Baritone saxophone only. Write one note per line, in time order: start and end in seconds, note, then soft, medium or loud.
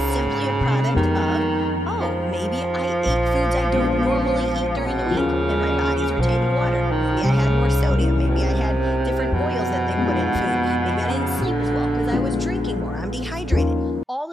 0.00 0.96 C#3 medium
0.96 1.80 D#3 medium
2.01 4.78 F3 medium
4.77 4.87 A#2 soft
4.85 5.19 B2 medium
5.18 6.22 C#3 medium
6.20 6.93 F3 medium
6.91 7.23 D#3 medium
7.24 8.06 C#3 medium
8.28 9.36 C3 medium
9.34 11.12 B2 medium
11.11 11.47 C#3 medium
11.45 12.49 D3 medium